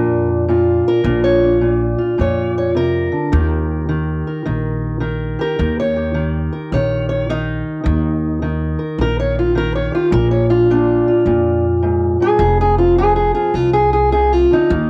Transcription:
Already playing: F2 A#2 A#3 D4 A#4
0.49 A#2 F4
0.88 A#4
1.04 A#1 A#2 D4 F4
1.24 C#5
1.43 D4
1.61 A#2
1.98 F4
2.18 F2 A#2 C#5
2.58 C#5
2.75 C3 A#4
3.12 D3
3.32 D#2 D#3 G4
3.89 D#3
4.27 A#4
4.46 A#1 D#3
5.00 D#3 A#4
5.39 G4 A#4
5.59 D#2 D#3 G4
5.80 C#5
5.96 G4
6.14 D#3
6.53 A#4
6.72 A#1 D#3 C#5
7.09 C#5
7.29 D#3 D#4
7.84 D#2 D#3
8.42 D#3
8.79 A#4
8.98 A#1 D#3 A#4
9.20 C#5
9.39 F4
9.55 D#3 A#4
9.75 C#5
9.92 F4 G4
10.10 A#1 A#2 A#4
10.31 C#5
10.50 D4 F4
10.70 A#2 D4
11.08 F4
11.26 F2 A#2
11.83 G#2
12.20 G2 G#4
12.39 F1 F2 G#4
12.61 G#4
12.78 C4 F4
12.98 F2 G#4
13.16 G#4
13.35 F4 G#4
13.54 C2 F2 F4
13.73 G#4
13.93 G#4
14.12 C3 G#4
14.33 F4
14.51 D3 D#4
14.70 D#2 D#3 A#3

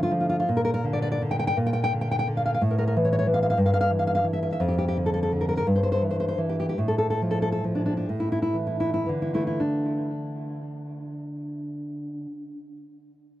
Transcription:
Already playing: D3 F3 A3
0.03 F4
0.12 F3
0.20 F4
0.29 F4
0.40 F4
0.49 A#2
0.57 A#4
0.65 A#4
0.74 A#4
0.84 D3
0.93 D5
1.02 D5
1.12 D5
1.22 D3
1.31 G5
1.39 G5
1.47 G5
1.57 A#2
1.66 G5
1.73 G5
1.84 G5
1.93 D3
2.01 G5
2.11 G5
2.19 G5
2.27 D3
2.37 F5
2.46 F5
2.54 F5
2.61 A2
2.71 A#4
2.78 A#4
2.88 A#4
2.96 E3
3.05 C#5
3.13 C#5
3.19 C#5
3.27 E3
3.34 F5
3.43 F5
3.50 F5
3.57 G2
3.66 F5
3.74 F5
3.81 F5
3.91 E3
3.99 F5
4.07 F5
4.15 F5
4.24 E3
4.33 E5
4.43 E5
4.52 E5
4.60 F2
4.68 G4
4.78 G4
4.88 G4
4.97 D3
5.06 A4
5.14 A4
5.23 A4
5.32 D3
5.41 A#4
5.49 A#4
5.57 A#4
5.67 G2
5.76 C5
5.83 C5
5.92 C5
6.02 E3
6.11 C5
6.20 C5
6.28 C5
6.38 E3
6.49 G4
6.60 G4
6.69 G4
6.78 A2
6.88 A4
6.98 A4
7.10 A4
7.22 F3
7.31 A4
7.42 A4
7.52 A4
7.64 F3
7.75 D4
7.86 D4
7.97 D4
8.09 A2
8.20 E4
8.32 E4
8.42 E4
8.54 E3
8.67 E4
8.80 E4
8.94 E4
9.06 D3 E3
9.22 E4
9.34 A3 E4
9.47 E4
9.60 D4

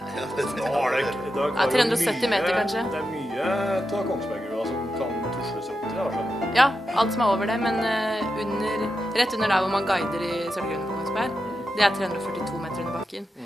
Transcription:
Already playing: G1 G2 B4 G5 B5
0.13 G3 D4 F4 A4 A5
0.30 B4 B5
0.43 D2 D3 D5 D6
0.59 B4 B5
0.74 G3 D4 F4
0.90 B4 B5
1.02 C2 C3 C5 G5 C6
1.33 G3 C4 E4 B4 B5
1.51 C5 C6
1.63 G1 G2 A4 A5
1.79 G4 G5
1.93 G3 C4 E4
2.11 A4 A5
2.23 C2 C3 G4 E5 G5
2.53 G3 C4 E4 G4 G5
2.71 A4 A5
2.84 G1 G2 B4 B5
3.00 A4 A5
3.14 G3 C4 E4
3.30 G4 G5
3.43 A1 A2 E4 C5 E5
3.74 A3 C4 D4 E4 D5
3.90 E4 E5
4.05 E2 E3
4.20 D4 D5
4.34 A3 C4 E4
4.51 E4 E5
4.63 E2 E3 G#4 E5 G#5
4.93 B3 D4 E4 E5
5.10 G#4 G#5
5.23 B1 B2 B4 B5
5.39 G#4 G#5
5.54 B3 D4 E4
5.70 G#4 G#5
5.83 A1 A2 A4 E5 A5
6.13 A3 C4 E4 G4 G5
6.29 A4 A5
6.41 E2 E3 F4 F5
6.58 E4 E5
6.72 A3 C4 E4
6.88 F4 F5
7.01 A1 A2 E4 C5 E5
7.31 A3 C4 E4 E5
7.48 F4 F5
7.61 E2 E3 G4 G5
7.78 F4 F5
7.92 A3 C4 E4
8.08 E4 E5
8.21 D2 D3 C5 A5 C6
8.51 A3 D4 F#4 B4 B5
8.67 C5 C6
8.81 A1 A2
8.97 B4 B5
9.11 A3 D4 F#4
9.27 C5 C6
9.40 G1 G2 D5 B5 D6
9.71 G3 B3 F4 E5 E6
9.87 F5 F6
10.01 D2 D3 D5 B5 D6
10.30 G3 B3 F4 E5 E6
10.47 D5 D6
10.60 C2 C3 C5 G5 C6
10.89 G3 C4 E4 B4 B5
11.06 C5 C6
11.20 G1 G2
11.36 B4 B5
11.50 G3 C4 E4
11.67 C5 C6
11.79 G1 G2 D5 B5 D6
12.09 G3 B3 F4 B4 B5
12.25 C5 C6
12.40 D2 D3 B4 G5 B5
12.70 B1 B2 C5 C6
12.86 D5 D6
12.98 C2 C3 A4 E5 A5

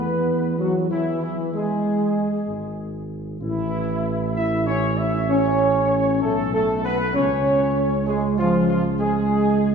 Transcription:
Already playing: E2 B3 B4
0.58 F#3 F#4
0.90 E3 E4
1.22 E3 E4
1.53 G#3 G#4
2.47 G#1
3.40 A1 E3 E4
4.35 E4 E5
4.66 C#4 C#5
4.97 E4 E5
5.27 C#4 C#5
6.21 B1 A3 A4
6.51 A3 A4
6.81 B3 B4
7.13 C#2 C#4 C#5
8.05 G#3 G#4
8.38 F3 F4
8.68 F3 F4
8.99 G#3 G#4

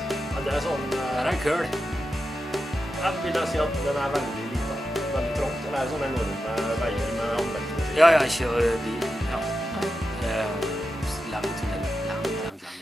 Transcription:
Already playing: A3 D4 G4 E5
0.00 D2
0.05 A4
0.09 G3 A3 D4 G4, snare, crash
0.31 D2 G3 A3 D4 G4 C#5, kick
0.41 G1, snare
0.50 G3 A3 D4 G4, kick, crash
0.56 B4
0.71 G3 A3 D4 G4
0.75 C#5
0.91 G3 A3 D4 G4 D5, snare, crash
1.11 A1 G3 A3 D4 G4
1.31 D2 D3 A3 C#4 D4 F#4, kick, crash
1.52 D3 A3 C#4 D4 F#4
1.63 A1
1.72 D3 A3 C#4 D4 F#4, snare, crash
1.92 A1 D3 A3 C#4 D4 F#4, kick
2.01 D2
2.12 D3 A3 C#4 D4 F#4, kick, crash
2.32 D3 A3 C#4 D4 F#4
2.53 D3 A3 C#4 D4 F#4, snare, crash
2.73 A1 A2 E3 G3 A3 C#4 E4 G4, kick
2.92 A1 A2 E3 G3 A3 C#4 G4, crash
2.97 C#5
3.12 A2 E3 G3 A3 C#4 G4
3.17 E5
3.24 E2
3.32 A2 E3 G3 A3 C#4 G4, snare, crash
3.52 E2 A2 E3 G3 A3 C#4 G4, kick
3.58 C#5
3.65 A1
3.73 A2 E3 G3 A3 C#4 G4, kick, crash
3.78 B4
3.93 A2 E3 G3 A3 C#4 G4
3.98 C#5
4.14 A2 E3 G3 A3 C#4 G4, snare, crash
4.19 A4
4.34 A2 E3 G3 A3 C#4 G4
4.54 D2 D3 F3 A3 D4 E4 F4 A4, kick, crash
4.60 C#5
4.75 D3 F3 A3 D4 E4 F4
4.80 D5
4.85 A1
4.95 D3 F3 A3 D4 E4 F4, snare, crash
5.01 C#5
5.15 A1 D3 F3 A3 D4 E4 F4 D5, kick
5.25 D2
5.35 D3 F3 A3 D4 E4 F4, kick, crash
5.56 D3 F3 A3 D4 E4 F4
5.76 A1 D3 F3 A3 D4 E4 F4, crash
5.81 E5
5.95 G1 D3 F3 A3 D4 E4 F4
6.16 G1 G3 A3 D4 G4, kick, crash
6.36 G3 A3 D4 G4
6.47 D2
6.56 G3 A3 D4 G4, snare, crash
6.61 C#5
6.76 D2 G3 A3 D4 G4, kick
6.80 B4
6.87 G1
6.96 G3 A3 D4 G4, kick, crash
7.01 C#5
7.17 G3 A3 D4 G4
7.21 A4
7.37 G3 A3 D4 G4, snare, crash
7.56 C#2 G3 A3 D4 G4
7.77 D2 D3 A3 C#4 D4 F#4, kick, crash
7.98 D3 A3 C#4 D4 F#4
8.08 A1
8.13 B4
8.18 D3 A3 C#4 D4 F#4 A4, snare, crash
8.38 A1 D3 A3 C#4 D4 F#4, kick
8.50 D2
8.59 D3 A3 C#4 D4 F#4, kick, crash
8.79 D3 A3 C#4 D4 F#4
8.99 D3 A3 C#4 D4 F#4 E5, snare, crash
9.19 A1 A2 E3 G3 A3 C#4 G4, kick
9.39 A1 A2 E3 G3 A3 C#4 G4, crash
9.60 A2 E3 G3 A3 C#4 G4
9.72 E2
9.80 A2 E3 G3 A3 C#4 G4, snare, crash
9.86 C#5
10.01 E2 A2 E3 G3 A3 C#4 G4, kick
10.06 B4
10.12 A1, snare
10.21 A2 E3 G3 A3 C#4 G4, kick, crash
10.27 C#5
10.41 A2 E3 G3 A3 C#4 G4 A4
10.61 A2 E3 G3 A3 C#4 G4, snare, crash
10.82 C#2 A2 E3 G3 A3 C#4 G4
11.02 D2 D3 F3 A3 D4 E4 F4, kick, crash
11.20 D3 F3 A3 D4 E4 F4
11.31 A1
11.41 D3 F3 A3 D4 E4, snare, crash
11.45 F4 A5
11.62 A1 D3 F3 A3 D4 E4 F4, kick
11.67 E5
11.74 D2
11.83 A1 A2 E3 G3 A3 C#4 E4 G4, kick, crash
11.87 C#5
12.03 A2 E3 G3 A3 C#4 E4 G4
12.24 A2 E3 G3 A3 C#4 E4 G4 A4, snare, crash
12.42 A1 A2 E3 G3 A3 C#4 E4 G4

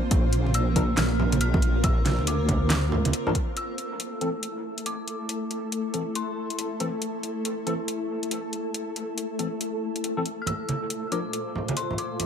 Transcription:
Already playing: A#3 C4 F4 C5
0.11 A#1 A#4, kick, closed hi-hat, low conga
0.33 closed hi-hat
0.47 high conga
0.54 E6, closed hi-hat
0.76 F3 D4 A#4, kick, closed hi-hat, high conga
0.97 A#1 F6, snare, clap, closed hi-hat
1.19 low conga
1.32 closed hi-hat, high conga
1.41 F6, closed hi-hat
1.54 kick, low conga
1.62 closed hi-hat
1.84 A#1 E6, kick, closed hi-hat, low conga
2.06 snare, closed hi-hat, high conga
2.19 D2, high conga
2.27 D6, closed hi-hat
2.49 kick, closed hi-hat, high conga
2.70 snare, clap, closed hi-hat
2.92 low conga
3.05 D2, closed hi-hat, high conga
3.13 closed hi-hat
3.27 F3 D4 A#4, low conga
3.35 kick, closed hi-hat
3.56 A3 E4 A4 E6, closed hi-hat
3.78 closed hi-hat
4.00 closed hi-hat
4.21 E3 C4 A4, closed hi-hat
4.43 closed hi-hat
4.78 closed hi-hat
4.86 D6, closed hi-hat
5.08 closed hi-hat
5.29 closed hi-hat
5.51 closed hi-hat
5.72 closed hi-hat
5.94 E3 C4 A4, closed hi-hat
6.15 C6, closed hi-hat
6.50 closed hi-hat
6.59 closed hi-hat
6.80 E3 C4 A4, closed hi-hat
7.02 closed hi-hat
7.23 closed hi-hat
7.45 closed hi-hat
7.67 E3 C4 A4, closed hi-hat
7.88 closed hi-hat
8.23 closed hi-hat
8.31 closed hi-hat
8.53 closed hi-hat
8.74 closed hi-hat
8.96 closed hi-hat
9.18 closed hi-hat
9.39 E3 C4 A4, closed hi-hat
9.61 closed hi-hat
9.96 closed hi-hat
10.04 closed hi-hat
10.17 E3 C4 A4
10.26 closed hi-hat
10.42 F6
10.46 A#2 F4 C5 E6, closed hi-hat, low conga
10.69 closed hi-hat, high conga
10.90 closed hi-hat
11.12 F3 D4 A#4 D6, closed hi-hat
11.33 closed hi-hat
11.55 low conga
11.68 closed hi-hat, high conga
11.77 C6, closed hi-hat
11.90 low conga
11.98 D6, closed hi-hat
12.20 closed hi-hat, low conga

